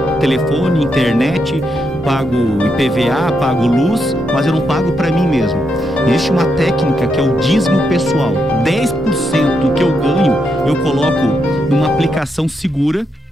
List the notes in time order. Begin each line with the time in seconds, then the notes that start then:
Already playing: D#2 C3 D3 D#3 G3 A#3 C4 G4 C5
0.07 D4 G5
0.15 G4
0.21 D#3 G4
0.35 G4 D#5
0.44 G4
0.48 G3 C4
0.62 A#3 A#4 C5
0.73 D4 G4
0.91 D3 C4 D5
1.03 D4 G4
1.19 G3 C5
1.32 D4 G4 A#4
1.47 C3 G4
1.61 C4 G4 C5
1.75 C2 D4 F4 G5
1.89 F3 G4
2.03 F4 G4 F5
2.18 G3 C4
2.32 A#3 F4 A#4 C5
2.46 D4
2.60 D3 C4 F4 D5
2.74 D4 G4
2.88 G3 C5
2.93 F4
3.02 D4 A#4
3.16 C3 G4
3.22 F4
3.30 C4 G4 C5
3.44 D4 G5
3.51 F4
3.58 F3 G4
3.72 G4 F5
3.81 F4
3.86 G3 C4
4.00 A#3 A#4 C5
4.10 F4
4.15 D4
4.28 D3 C4 D5
4.40 D4 F4 G4
4.56 G3 C5
4.69 D4 F4 A#4
4.84 C3 G4
4.98 C4 G4 C5
5.12 D#2 D4 G4 G5
5.26 D#3 G4
5.40 G4 D#5
5.54 G3 C4
5.68 A#3 G4 A#4 C5
5.82 D4
5.96 D3 C4 G4 D5
6.10 D4 G4
6.25 G3 C5
6.29 G4
6.38 D4 A#4
6.52 C3 G4
6.59 G4
6.66 C4 G4 C5
6.80 D4 G5
6.88 G4
6.95 D#3 G4
7.08 G4 D#5
7.18 G4
7.22 G3 C4
7.36 A#3 A#4 C5
7.47 D4 G4
7.64 D3 C4 D5
7.76 G4
7.92 G3 C5
8.05 D4 G4 A#4
8.21 C3 G4
8.34 C4 G4 C5
8.48 C2 D4 F4 G5
8.63 F3 G4
8.76 F4 G4 F5
8.91 G3 C4
9.04 A#3 F4 A#4 C5
9.18 D4
9.33 D3 C4 D5
9.37 F4
9.47 D4 G4
9.61 G3 C5
9.66 F4
9.75 D4 A#4
9.89 C3 G4
9.96 F4
10.03 C4 G4 C5
10.17 D4 G5
10.24 F4
10.30 F3 G4
10.44 G4 F5
10.53 F4
10.58 G3 C4
10.73 A#3 A#4 C5
10.83 D4 F4
11.01 D3 C4 D5
11.13 D4 F4 G4
11.28 G3 C5
11.42 D4 F4 A#4
11.57 C3 G4
11.71 C4 G4 C5
11.85 D#2 D4 G4 G5
11.99 D#3 G4
12.13 G4 D#5